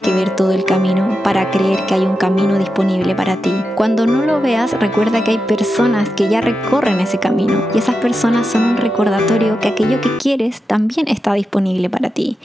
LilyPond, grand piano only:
\new Staff \with { instrumentName = "Grand piano" } { \clef bass \time 4/4 \key a \dorian \tempo 4 = 141 g8 r4 d8 g8 r8 c8 a8 | g8 r4 d8 g8 r8 c8 a8 | g8 r4 d8 g8 r8 c8 a8 | g8 r4 d8 g8 r8 c8 a8 |
g8 r4 e8 g8 r8 d8 b8 | g8 r4 e8 g8 r8 d8 b8 | }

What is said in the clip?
que ver todo el camino para creer que hay un camino disponible para ti. Cuando no lo veas, recuerda que hay personas que ya recorren ese camino y esas personas son un recordatorio que aquello que quieres también está disponible para ti.